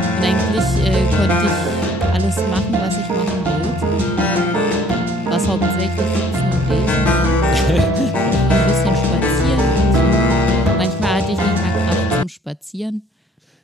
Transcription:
Already playing: F2 A2 F3 F4 F5
0.02 high conga, long guiro, maracas
0.21 A3 A4 C5, high conga, maracas
0.39 high conga, short guiro, maracas
0.57 C2 F3 F4 F5, high conga, short guiro, maracas
0.74 high conga, low conga, long guiro, maracas
0.93 A3 A4 C5, high conga, maracas
1.10 F2 D#3, high conga, short guiro, maracas
1.29 F3 F4 F5, high conga, short guiro, maracas
1.47 D#3 F3 F4 F5, high conga, long guiro, maracas
1.65 C3 A3 A4 C5, high conga
1.82 high conga, short guiro, maracas
2.01 F2 F3 F4 F5, high conga, short guiro, maracas
2.19 high conga, long guiro, maracas
2.37 A3 A4 C5, high conga, maracas
2.55 A#1, high conga, short guiro, maracas
2.73 F3 F4 F5, high conga, short guiro, maracas
2.91 high conga, long guiro, maracas
3.09 G#3 G#4 A#4, high conga
3.27 high conga, short guiro, maracas
3.45 F2 F3 F4 F5, high conga, short guiro, maracas
3.63 high conga, low conga, long guiro, maracas
3.82 G#3 G#4 A#4, high conga, low conga
3.99 A#1 F3, high conga, short guiro, maracas
4.17 F3 G3 F4 F5, high conga, short guiro, maracas
4.35 F3 F4 F5, high conga, long guiro, maracas
4.53 D3 G#3 G#4 A#4, high conga
4.71 high conga, short guiro, maracas
4.89 A#2 F3 F4 F5, high conga, short guiro, maracas
5.07 high conga, long guiro, maracas
5.25 G#3 G#4 A#4, high conga
5.43 F2, high conga, short guiro, maracas
5.61 F3 F4 F5, high conga, short guiro, maracas
5.79 high conga, long guiro, maracas
5.97 A3 A4 C5, high conga, maracas
6.15 high conga, short guiro, maracas
6.33 C2 F3 F4 F5, high conga, short guiro, maracas
6.51 high conga, low conga, long guiro, maracas
6.69 A3 A4 C5, high conga, low conga
6.87 C2 D#3, high conga, short guiro, maracas
7.05 E3 F3 E4 E5, high conga, short guiro, maracas
7.23 E3 E4 E5, high conga, long guiro, maracas
7.42 C3 G3 G4 A#4, high conga
7.60 high conga, short guiro, maracas
7.78 G2 E3 E4 E5, high conga, short guiro, maracas
7.96 high conga, long guiro, maracas
8.14 A#2 G3 G4 A#4, high conga
8.32 C2 C3, high conga, short guiro, maracas
8.50 D#3 E3 E4 E5, high conga, short guiro, maracas
8.68 E3, high conga, long guiro, maracas
8.86 G2 G3 G4 A#4, high conga
9.04 A#2, high conga, short guiro, maracas
9.22 C2 D3 E3 E4 E5, high conga, short guiro, maracas
9.40 E3, high conga, low conga, long guiro, maracas
9.57 D3 G3 G4 A#4, high conga, maracas
9.76 C2 C3, high conga, short guiro, maracas
9.93 A#2 E3 E4 E5, high conga, short guiro, maracas
10.12 E3 E4 E5, high conga, long guiro, maracas
10.30 G3 G4 A#4, high conga, maracas
10.48 high conga, short guiro, maracas
10.66 G2 E3 E4 E5, high conga, short guiro, maracas
10.84 high conga, long guiro, maracas
11.01 G2 G3 G4 A#4, high conga, maracas
11.20 F2, high conga, short guiro, maracas
11.38 G#2 F3 F4 F5, high conga, short guiro, maracas
11.56 A2, high conga, long guiro, maracas
11.74 A3 A4 C5, high conga
11.92 high conga, short guiro, maracas
12.09 C2 D3 F3 F4 F5, high conga, short guiro, maracas

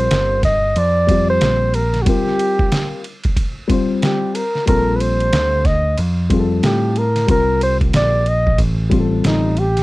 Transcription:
Already playing: G3 C4 F4 A#4 C5
0.11 G1, snare, hi-hat pedal, ride
0.43 D#5, kick, snare, ride
0.76 F2 D5, ride
1.07 G3 C4 F4 G4, kick, ride
1.30 C5
1.41 A#1, snare, hi-hat pedal, ride
1.74 A#4, ride
1.94 snare, ride
2.02 G3 C4 F#4, ride
2.07 F4 G4 A#4, kick
2.27 snare
2.39 ride
2.59 kick
2.72 snare, hi-hat pedal, ride
3.04 ride
3.24 kick, ride
3.37 kick, ride
3.68 G3 C4 F4 C5, kick, ride
4.02 G4, snare, hi-hat pedal, ride
4.35 A#4, ride
4.55 snare
4.66 A#1 G3 C4 F4 A4 A#4, kick, ride
4.96 B4
5.00 C5, ride
5.20 ride
5.33 D2, snare, hi-hat pedal, ride
5.65 D#5, kick, snare, ride
5.98 F2, ride
6.30 G3 C4 F4 G#4, kick, ride
6.39 A4
6.63 A2 G4, snare, hi-hat pedal, ride
6.96 A#4, ride
7.16 snare, ride
7.27 C2 G3 C4 F4 A#4, kick, ride
7.31 A#4
7.61 C5, ride
7.81 kick, ride
7.93 A#1 D5, snare, hi-hat pedal, ride
8.26 D#5, ride
8.47 kick
8.58 A1, kick, ride
8.90 G3 C4 F4 G4, kick, ride
9.00 A4
9.24 A1 D#4, snare, hi-hat pedal, ride
9.57 G4, ride
9.77 snare, ride

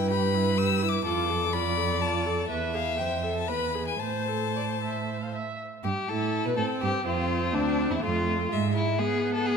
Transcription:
Already playing: G2 E4 B4 G5
0.11 G4 B5
0.34 E4
0.58 G4 E6
0.82 E4
0.89 D6
1.05 F2 F4 A4 D6
1.30 A4
1.53 F4 D5 B5
1.77 A4
2.01 F4 A5
2.26 A4
2.50 E2 B4 E5
2.74 G#4 F5
2.98 F2 C5 G5
3.23 A4
3.36 A5
3.48 E2 B4 B5
3.75 G#4
3.88 G#5
3.99 A2 C5 A5
4.28 A4
4.56 D5
4.83 E5
5.22 F5
5.34 E5
5.84 G2 G4
6.08 A2 E4 A4
6.45 B2 B4
6.56 A2 C4 A4
6.81 G2 G4
7.05 F2 C4 F4
7.54 D2 D4
7.90 E2 E4
8.02 F2 A3 F4
8.51 G#2 G#3 E5
8.75 E4
8.99 B3 G#4
9.34 A4
9.46 G#4

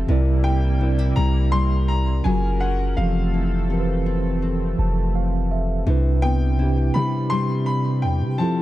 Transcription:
Already playing: C4 E4 A4
0.07 C2 C3 G3 A#3 C4 E4 A#4
0.12 D5
0.44 A#3 G5
0.79 C3 C4 D4 E4 A#4
0.84 D5
0.99 E4
1.16 C2 G3 A#5
1.52 G3 C6
1.88 A#5
2.24 F#1 F#3 C#4 F4 G#4 A#4 G#5
2.29 A#4
2.60 F#5
2.96 F1 E3 F3 A3 C4 G4 A4 F5
3.01 A4
3.34 E4
3.68 E3 F3 C4 G4 A4
3.73 A#4
3.80 B4
4.06 C4
4.42 C4
4.79 F1 A5
5.15 F5
5.51 E5
5.85 C2 C3 G3 C4 D4 E4
5.90 B4
6.22 B3 G5
6.57 C3 C4 D4 E4
6.62 G4
6.94 C3 G3 B5
7.30 G3 C6
7.66 B5
8.02 E2 G5
8.22 C3
8.38 C3 F3 C4 E4 G4 A4 A5
8.43 A4

